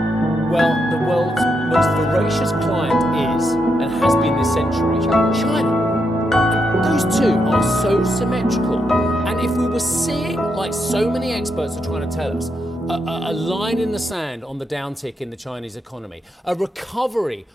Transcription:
0.00 1.73 A1 medium
0.00 0.44 A2 soft
0.00 0.55 A5 medium
0.00 0.56 F#6 medium
0.00 0.59 A6 medium
0.22 0.84 D#3 soft
0.59 1.23 B3 soft
0.59 1.34 G#5 medium
0.59 1.38 G#6 medium
1.00 1.62 F#4 soft
1.37 1.77 B3 soft
1.37 1.74 F#5 medium
1.37 1.76 F#6 medium
1.74 4.01 G#1 medium
1.74 2.88 E5 medium
1.74 2.88 B5 medium
1.74 2.91 E6 medium
2.16 2.77 G#2 soft
2.54 3.16 E3 soft
2.90 3.53 B3 soft
2.90 4.00 B4 medium
2.90 4.00 G#5 medium
2.90 4.03 B5 medium
3.30 3.90 E4 medium
3.67 4.04 B3 soft
4.02 6.29 A1 medium
4.02 5.10 C#5 medium
4.02 5.10 A5 medium
4.02 5.12 C#6 medium
4.40 4.99 E2 soft
4.76 5.38 E3 soft
5.12 5.77 A3 soft
5.12 6.28 E5 medium
5.12 6.28 C#6 medium
5.12 6.31 E6 medium
5.54 6.17 E4 soft
5.94 6.33 A3 soft
6.32 7.51 A1 medium
6.32 7.50 F#5 medium
6.32 7.50 C#6 medium
6.32 7.54 F#6 medium
6.74 7.38 F#3 soft
7.13 7.50 A3 soft
7.13 7.50 C#4 soft
7.52 8.89 B1 soft
7.52 8.88 D#5 medium
7.52 8.88 B5 medium
7.52 8.88 D#6 medium
7.98 8.73 F#3 soft
8.43 8.88 A3 soft
8.43 8.89 B3 soft
8.89 11.81 E2 soft
8.89 10.34 D#5 medium
8.89 10.34 B5 medium
8.89 10.37 D#6 medium
9.42 10.19 B2 soft
9.91 10.68 E3 soft
10.37 11.18 G#3 soft
10.37 14.12 E5 soft
10.37 14.12 B5 soft
10.37 14.12 E6 soft
10.89 11.67 B3 soft
11.38 12.14 G#3 soft
11.86 14.12 E2 soft
12.33 13.07 B2 soft
12.81 13.54 E3 soft
13.26 14.02 G#3 soft
13.72 14.12 B3 soft

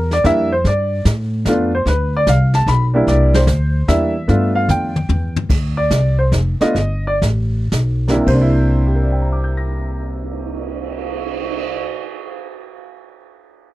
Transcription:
0.00 0.23 E2 medium
0.00 0.11 A#4 medium
0.11 0.25 D5 medium
0.11 snare soft
0.24 0.64 F2 medium
0.24 0.48 G3 medium
0.24 0.49 A#3 medium
0.24 0.49 D4 medium
0.24 0.49 E4 medium
0.24 0.52 E5 loud
0.24 kick soft
0.24 snare soft
0.52 0.65 C5 medium
0.64 1.04 G2 medium
0.64 1.04 D5 medium
0.64 brush sweep soft
0.64 kick soft
0.64 snare soft
1.05 1.45 A2 medium
1.05 kick soft
1.05 snare medium
1.05 hi-hat pedal medium
1.45 1.85 F2 medium
1.45 1.70 A3 medium
1.45 1.71 B3 medium
1.45 1.71 D4 medium
1.45 1.71 F4 medium
1.45 kick soft
1.45 snare medium
1.45 hi-hat pedal medium
1.75 1.87 C5 medium
1.86 2.25 D2 medium
1.86 2.13 B4 medium
1.86 brush sweep soft
1.86 kick soft
1.86 snare soft
2.17 2.28 D5 medium
2.27 2.66 C2 loud
2.27 2.54 F5 medium
2.27 kick soft
2.27 snare medium
2.27 hi-hat pedal medium
2.54 2.67 A5 medium
2.54 snare soft
2.66 3.06 B1 medium
2.66 2.84 B5 medium
2.66 kick soft
2.66 snare soft
2.94 3.45 G3 medium
2.94 3.45 A#3 medium
2.94 3.46 D4 medium
2.94 3.46 E4 medium
3.07 3.46 C2 medium
3.07 3.34 D5 medium
3.07 brush sweep soft
3.07 kick soft
3.07 snare soft
3.34 3.85 C5 medium
3.34 snare medium
3.47 3.87 D2 medium
3.47 kick soft
3.47 snare medium
3.47 hi-hat pedal medium
3.88 4.27 E2 medium
3.88 4.12 G3 medium
3.88 4.12 A#3 medium
3.88 4.13 D4 medium
3.88 4.13 E4 medium
3.88 4.52 E5 medium
3.88 kick soft
3.88 snare medium
3.88 hi-hat pedal medium
4.28 4.68 G2 medium
4.28 4.90 A3 medium
4.28 4.90 B3 medium
4.28 4.91 D4 medium
4.28 4.91 F4 medium
4.28 brush sweep soft
4.28 kick soft
4.28 snare soft
4.55 4.69 F5 medium
4.69 5.08 F2 loud
4.69 5.33 G5 medium
4.69 hi-hat pedal medium
4.69 mid tom medium
4.96 mid tom medium
5.09 5.48 E2 medium
5.09 floor tom medium
5.36 floor tom medium
5.49 5.89 D2 medium
5.49 brush sweep soft
5.49 kick medium
5.49 snare soft
5.49 crash medium
5.77 6.16 D5 medium
5.90 6.31 C2 medium
5.90 kick soft
5.90 snare medium
5.90 hi-hat pedal medium
6.19 6.32 C5 medium
6.32 6.59 F1 medium
6.32 kick soft
6.32 snare medium
6.32 hi-hat pedal medium
6.61 6.74 A3 medium
6.61 6.75 B3 medium
6.61 6.75 D4 medium
6.61 6.75 F4 medium
6.61 7.04 D#5 medium
6.61 muted upright bass stroke soft
6.61 snare soft
6.75 7.20 G1 medium
6.75 brush sweep soft
6.75 kick soft
6.75 snare soft
7.07 7.17 D5 medium
7.22 7.70 A1 medium
7.22 kick soft
7.22 snare medium
7.22 hi-hat pedal medium
7.72 8.25 B1 medium
7.72 kick soft
7.72 snare medium
7.72 hi-hat pedal medium
8.08 8.15 C3 medium
8.08 8.26 G3 medium
8.08 8.23 A#3 medium
8.08 8.26 D4 medium
8.08 8.26 E4 medium
8.08 snare soft
8.16 11.80 C3 medium
8.25 11.86 C2 medium
8.25 11.88 A#3 medium
8.25 11.87 C5 medium
8.25 kick medium
8.25 crash medium
8.33 11.97 D4 medium
8.41 12.05 E4 medium
8.66 cymbal swell soft
8.86 12.46 G4 soft
8.95 12.55 A#4 soft
9.03 12.63 D5 soft
9.12 12.72 G5 soft
9.22 12.81 A#5 soft
9.33 12.92 D6 soft
9.44 13.04 G6 soft
9.57 13.17 A#6 soft

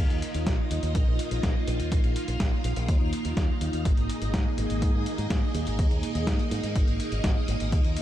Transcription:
0.00 8.01 A#3 medium
0.00 8.01 D#4 medium
0.00 3.81 F4 medium
0.00 1.90 D#5 medium
0.10 0.21 D#2 medium
0.10 closed hi-hat soft
0.22 closed hi-hat medium
0.34 0.45 D#2 medium
0.34 closed hi-hat medium
0.47 0.57 A#1 medium
0.47 kick loud
0.47 snare loud
0.47 closed hi-hat medium
0.71 0.82 D#2 medium
0.71 closed hi-hat medium
0.83 0.94 D#2 medium
0.83 closed hi-hat medium
0.95 1.06 A#1 loud
0.95 kick loud
0.95 closed hi-hat medium
1.07 1.18 A#1 medium
1.19 closed hi-hat medium
1.31 1.42 A#1 medium
1.31 closed hi-hat medium
1.43 1.54 A#1 loud
1.43 kick loud
1.43 snare loud
1.43 closed hi-hat medium
1.68 1.78 A#1 medium
1.68 closed hi-hat medium
1.80 1.91 D#2 medium
1.80 closed hi-hat soft
1.92 2.03 A#1 medium
1.92 3.83 F5 medium
1.92 kick loud
1.92 closed hi-hat medium
2.04 2.15 A#1 medium
2.04 closed hi-hat soft
2.16 closed hi-hat medium
2.28 2.39 A#1 medium
2.28 closed hi-hat soft
2.40 2.51 A#1 medium
2.40 kick loud
2.40 snare loud
2.40 closed hi-hat medium
2.64 2.75 A#1 medium
2.64 closed hi-hat medium
2.76 2.87 A#1 medium
2.76 closed hi-hat medium
2.88 2.99 D#2 loud
2.88 kick loud
2.88 closed hi-hat medium
3.01 3.12 D#2 medium
3.13 closed hi-hat medium
3.25 3.36 D#2 medium
3.25 closed hi-hat medium
3.37 3.48 D#2 loud
3.37 kick loud
3.37 snare loud
3.37 closed hi-hat medium
3.61 3.72 D#2 medium
3.61 closed hi-hat medium
3.73 3.84 D#2 medium
3.73 closed hi-hat soft
3.85 3.96 G#1 loud
3.85 7.69 G#4 medium
3.85 8.01 D#5 medium
3.85 kick loud
3.85 closed hi-hat medium
3.97 4.08 G#1 medium
3.97 closed hi-hat soft
4.10 closed hi-hat medium
4.22 4.32 G#1 medium
4.22 closed hi-hat medium
4.34 4.45 G#2 loud
4.34 kick loud
4.34 snare loud
4.34 closed hi-hat medium
4.58 4.69 G#1 medium
4.58 closed hi-hat medium
4.70 4.81 G#1 medium
4.70 closed hi-hat medium
4.82 4.93 G#2 medium
4.82 kick loud
4.82 closed hi-hat medium
4.94 5.05 G#2 medium
5.06 closed hi-hat medium
5.18 5.29 G#2 medium
5.18 closed hi-hat soft
5.30 5.41 G#2 loud
5.30 kick loud
5.30 snare loud
5.30 closed hi-hat medium
5.55 5.65 D#2 medium
5.55 closed hi-hat medium
5.67 5.78 G#1 medium
5.67 closed hi-hat soft
5.79 5.90 D#2 loud
5.79 kick loud
5.79 closed hi-hat medium
5.91 6.02 D#2 medium
5.91 closed hi-hat soft
6.03 closed hi-hat medium
6.15 6.26 D#2 medium
6.15 closed hi-hat soft
6.27 6.38 G#2 loud
6.27 kick loud
6.27 snare loud
6.27 closed hi-hat medium
6.39 closed hi-hat soft
6.51 6.62 G#2 medium
6.51 closed hi-hat medium
6.64 6.74 G#2 medium
6.64 closed hi-hat soft
6.76 6.87 G#1 medium
6.76 kick loud
6.76 closed hi-hat medium
6.88 6.99 G#1 medium
6.88 closed hi-hat soft
7.00 closed hi-hat medium
7.12 7.23 G#1 medium
7.12 closed hi-hat soft
7.24 7.35 G#1 loud
7.24 kick loud
7.24 snare loud
7.24 closed hi-hat medium
7.48 7.59 G#1 medium
7.48 closed hi-hat medium
7.60 7.71 G#1 medium
7.60 closed hi-hat soft
7.72 7.83 D#2 loud
7.72 8.01 F4 medium
7.72 kick loud
7.72 closed hi-hat medium
7.84 7.95 D#2 medium
7.84 closed hi-hat soft
7.97 closed hi-hat medium

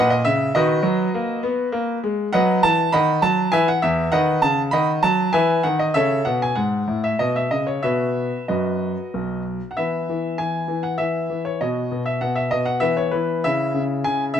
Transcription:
0.00 0.20 A#2 medium
0.00 0.11 B4 medium
0.00 0.11 F#5 loud
0.10 0.25 D#5 medium
0.25 0.49 C#3 medium
0.25 0.54 E5 medium
0.55 0.79 D#3 medium
0.55 2.00 F#4 medium
0.55 2.00 B4 medium
0.55 1.44 D#5 medium
0.83 1.07 F#3 medium
1.14 1.38 A#3 medium
1.43 1.67 B3 medium
1.72 1.97 A#3 medium
2.04 2.27 G#3 medium
2.33 2.58 F#3 medium
2.33 2.61 B4 medium
2.33 2.61 D#5 medium
2.33 2.60 F#5 loud
2.63 2.87 E3 medium
2.63 2.90 A5 loud
2.92 3.17 D#3 medium
2.92 3.21 D#5 medium
2.92 3.21 F#5 medium
2.92 3.23 B5 loud
3.22 3.47 F#3 medium
3.22 3.53 A5 loud
3.52 3.77 E3 medium
3.52 3.67 B4 medium
3.52 3.67 E5 medium
3.52 3.67 G#5 loud
3.68 3.83 F#5 medium
3.82 4.07 E2 medium
3.82 4.13 E5 medium
4.12 4.37 D#3 medium
4.12 4.41 B4 medium
4.12 4.41 D#5 medium
4.12 4.39 F#5 loud
4.42 4.67 C#3 medium
4.42 4.61 A5 loud
4.71 4.97 D#3 medium
4.71 5.02 D#5 medium
4.71 5.02 F#5 medium
4.71 4.90 B5 medium
5.03 5.28 F#3 medium
5.03 5.31 A5 loud
5.33 5.59 E3 medium
5.33 5.63 B4 medium
5.33 5.63 E5 medium
5.33 5.64 G#5 loud
5.63 5.89 D#3 medium
5.63 5.80 F#5 medium
5.79 5.95 D#5 medium
5.94 6.20 C#3 medium
5.94 6.24 A4 medium
5.94 6.24 C#5 medium
5.94 6.25 E5 medium
6.25 6.51 B2 medium
6.25 6.41 F#5 medium
6.42 6.57 G#5 medium
6.55 6.82 G#2 medium
6.55 6.99 F#5 medium
6.87 7.13 A2 medium
7.04 7.19 E5 medium
7.19 7.45 B2 medium
7.19 7.35 D#5 medium
7.36 7.52 E5 medium
7.51 7.77 C#3 medium
7.51 7.67 D#5 medium
7.67 7.83 C#5 medium
7.83 8.29 B2 medium
7.83 8.36 B3 soft
7.83 8.36 F#4 soft
7.83 8.45 B4 medium
7.83 8.44 E5 medium
8.48 8.94 F#2 soft
8.48 9.42 F#4 soft
8.48 9.42 B4 soft
8.48 9.42 D#5 medium
9.14 9.59 B1 medium
9.71 9.78 F#5 medium
9.77 10.08 E3 medium
9.77 11.57 B3 soft
9.77 11.57 E4 soft
9.77 10.39 E5 medium
10.10 10.37 E3 soft
10.38 10.67 E3 soft
10.38 10.84 G#5 medium
10.68 10.97 E3 soft
10.83 10.99 F#5 medium
10.98 11.28 E3 soft
10.98 11.41 E5 medium
11.30 11.60 E3 soft
11.45 11.61 C#5 medium
11.61 11.90 B2 medium
11.61 12.79 B3 soft
11.61 12.79 F#4 soft
11.61 12.03 D#5 medium
11.92 12.20 B2 medium
12.06 12.21 E5 medium
12.21 12.50 B2 soft
12.21 12.37 F#5 medium
12.35 12.51 E5 medium
12.51 12.81 B2 medium
12.51 12.67 D#5 medium
12.66 12.82 F#5 medium
12.80 13.11 E3 medium
12.80 13.41 B3 soft
12.80 13.41 E4 soft
12.80 12.97 E5 medium
12.97 13.13 C#5 medium
13.11 13.44 E3 medium
13.11 13.44 B4 medium
13.44 13.73 C#3 medium
13.44 14.39 C#4 soft
13.44 14.39 E4 soft
13.44 13.81 E5 medium
13.74 14.04 C#3 medium
14.04 14.33 C#3 medium
14.04 14.23 G#5 medium
14.34 14.39 C#3 medium
14.34 14.39 E5 medium

